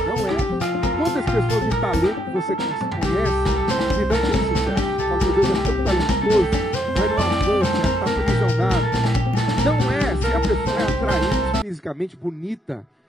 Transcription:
Already playing: A4
0.06 A4
0.16 C2 C4, closed hi-hat, muted conga, shekere
0.27 E4 G4, cross-stick, low agogo
0.38 D4 G4, kick, muted conga, shekere
0.49 F3 C4
0.61 F4, cross-stick, closed hi-hat, muted conga, low agogo, shekere
0.74 D4
0.82 C4 A#4, kick, cross-stick, high conga, low agogo, shekere
0.93 F2 A4
1.05 C4, closed hi-hat, shekere
1.16 G4
1.26 A#1 F4 G4, muted nylon-string guitar stroke, kick, cross-stick, muted conga, low agogo, shekere
1.49 A4, closed hi-hat, shekere
1.60 A#1 C4 A4, shekere
1.70 A#4, kick, cross-stick, high conga, low agogo, shekere
1.83 A4
1.93 F2 C4, kick, closed hi-hat, muted conga, high conga, shekere
2.02 E4 G4, cross-stick, low agogo
2.15 D4 G4
2.27 C4
2.36 A4
2.48 D4
2.58 C4 A#4, snare
2.70 A4
2.81 C4, mid tom
2.92 G4, floor tom
3.01 C2 D4 G4, kick, snare, muted conga, low agogo, shekere
3.24 A4, shekere
3.45 A#4, kick, snare, muted conga, high conga, low agogo, shekere
3.56 A4
3.68 C2 C4 C5, snare, shekere
3.79 E4 G4, snare, low agogo
3.90 D4, muted clean electric guitar stroke, kick, muted conga, shekere
4.01 C4
4.10 A4 A#4, snare, muted conga, high conga, low agogo, shekere
4.23 D4, snare
4.31 C2 C4 A4 A#4, kick, snare, high conga, low agogo, shekere
4.45 A4
4.55 C4, snare, shekere
4.66 G2 G4 A4
4.76 C2 D4 G4, kick, snare, low agogo, shekere
4.99 A4, shekere
5.12 muted nylon-string guitar stroke
5.20 A#4, kick, snare, muted conga, high conga, low agogo, shekere
5.33 A4
5.42 C2 C4 G4, snare, shekere
5.54 E4 G4, snare, low agogo, shekere
5.65 D4 G4, kick, muted conga, shekere
5.78 C4
5.86 A4, snare, muted conga, high conga, low agogo, shekere
5.99 D4, snare
6.08 C2 C4 A#4, kick, snare, high conga, low agogo, shekere
6.21 A4
6.30 C4 A4, snare, shekere
6.41 C2 G4
6.52 F2 D4 G4, kick, snare, low agogo, shekere
6.73 C5, snare, shekere
6.88 C4
6.95 A#4, kick, snare, muted conga, high conga, low agogo, shekere
7.08 A4
7.17 F2 C4 D5, snare, shekere
7.30 E4 G4, snare, low agogo, shekere
7.40 D4 G4, kick, snare, shekere
7.52 C4
7.61 A4 C5, snare, muted conga, high conga, low agogo, shekere
7.73 D4, snare
7.83 F2 C4 A#4, kick, snare, high conga, low agogo, shekere
7.96 A4
8.06 C4 A#4, snare, shekere
8.16 C2 G4
8.26 A#1 D4 G4, kick, snare, muted conga, low agogo, shekere
8.49 shekere
8.61 C4, shekere
8.70 A#4, kick, snare, muted conga, high conga, low agogo, shekere
8.83 A4
8.92 A#1 C4, snare, shekere
9.03 E4 G4, snare, low agogo, shekere
9.13 D4 G4, kick, muted conga, shekere
9.26 C4
9.33 A4, snare, high conga, low agogo, shekere
9.48 D4, snare, shekere
9.56 A#1 C4 A#4, kick, snare, high conga, low agogo, shekere
9.67 A4, high conga
9.78 C4 G4, snare, low conga, shekere
9.89 G2 G4, low conga, shekere
9.99 C2 D4, muted clean electric guitar stroke, kick, snare, muted conga, low agogo, shekere
10.21 A4 A#4, snare, shekere
10.34 E4
10.42 A#4, kick, snare, muted conga, high conga, low agogo, shekere
10.55 A4
10.65 C2 C4 C5, snare, shekere
10.75 G4, snare, low agogo, shekere
10.79 E4
10.87 D4 G4, kick, snare, muted conga, shekere
11.00 C4
11.08 A4 C5, snare, muted conga, high conga, low agogo, shekere
11.21 D4, snare
11.30 C2 C4 A#4, kick, snare, high conga, low agogo, shekere
11.42 A4
11.54 C4 E5, snare, shekere

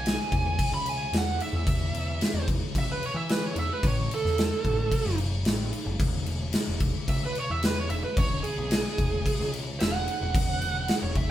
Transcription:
Already playing: B1 G#5
0.06 snare, crash
0.32 E2, kick, crash
0.59 kick, crash
0.72 C#2 B5
0.86 G#5, crash
1.12 E2, snare, crash
1.18 F#5
1.40 E5, crash
1.53 E2
1.67 kick, crash
1.93 E2, crash
2.21 snare, crash
2.34 E2
2.48 kick, crash
2.75 C#2 E5, kick, crash
2.92 B4
3.03 C#5, crash
3.14 E3 E5
3.29 B4, snare, crash
3.46 C#5
3.56 E2 E5, crash
3.73 B4
3.83 A1 C#5, kick, crash
4.11 A4, crash
4.25 E2, snare
4.38 snare, crash
4.65 A1, kick, crash
4.92 kick, crash
5.05 F#1, snare
5.18 crash
5.45 A1, snare, crash
5.73 crash
5.86 F#1
5.99 E1, kick, crash
6.26 E1, crash
6.53 snare, crash
6.67 E1
6.80 kick, crash
7.08 C#2 E5, kick, crash
7.25 B4
7.35 C#5, crash
7.50 E2 E5
7.63 B4, snare, crash
7.79 C#5
7.90 E1 E5, crash
8.04 B4
8.17 E1 C#5, kick, crash
8.43 G#4, crash
8.58 B1
8.71 snare, crash
8.98 E1, kick, crash
9.26 kick, crash
9.40 C#2, snare
9.53 crash
9.80 E1 E5, snare, crash
9.94 F#5
10.08 crash
10.21 E1
10.35 kick, crash
10.62 E1, crash
10.88 snare, crash
11.02 E1 C#5
11.15 E5, kick, crash

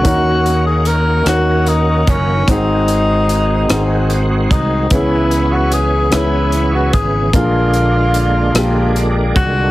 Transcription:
Already playing: F#4
0.03 D#2 D#3 A#3 C#4 D#4 F#4 A#4, kick, closed hi-hat
0.46 closed hi-hat
0.66 G#4
0.85 A#4, closed hi-hat
1.25 D#2 C#4 D#4 F#4 A#4, cross-stick, closed hi-hat
1.66 D#4, closed hi-hat
2.07 F#1 C#4, kick, closed hi-hat
2.48 G#1 G#2 D#3 G#3 B3 C4 D#4 F#4, kick, closed hi-hat
2.52 G#4
2.56 C4
2.88 closed hi-hat
3.29 closed hi-hat
3.68 G#1 C4 D#4 F#4, cross-stick, closed hi-hat
3.72 G#4
4.10 closed hi-hat
4.51 C2 D#4, kick, closed hi-hat
4.90 C#2 C#3 E3 B3 C#4 E4 G#4, kick, closed hi-hat
4.95 G#4
5.31 closed hi-hat
5.52 F#4
5.72 G#4, closed hi-hat
6.10 C#2 B3 C#4 E4, cross-stick, closed hi-hat
6.15 E4 G#4
6.52 closed hi-hat
6.75 F#4
6.93 G#1 G#4, kick, closed hi-hat
7.33 A#1 A#2 D3 G#3 A#3 D4 F4, kick, closed hi-hat
7.37 G#4
7.74 closed hi-hat
8.14 closed hi-hat
8.54 A#1 A#3 D4 F4, cross-stick, closed hi-hat
8.58 G4
8.96 closed hi-hat
9.36 C2 F#4, kick, closed hi-hat

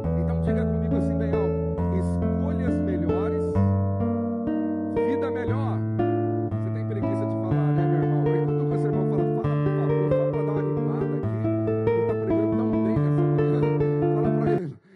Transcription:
0.04 E2
0.47 A3
0.91 C#4
1.33 A4
1.78 F2
2.22 A3
2.68 D4
3.09 A4
3.55 G2
4.00 A#3
4.47 D#4
4.97 A#4
5.48 A2
5.99 D4 F4
6.51 A2
7.02 C#4 E4
7.51 D3
7.78 F4
8.02 A4
8.26 A#4
8.48 A4
8.71 F4
8.93 A3
9.18 F4
9.44 D3
9.66 G4
9.89 A#4
10.11 C5
10.33 A#4
10.56 G4
10.77 A#3
11.01 G4
11.23 A2
11.44 E4
11.67 A4
11.87 A#4
12.09 A4
12.30 E4
12.52 A3
12.73 E4
12.96 D3
13.18 F4
13.38 A4
13.63 A#4
13.80 A4
14.02 F4
14.25 A3
14.47 F4

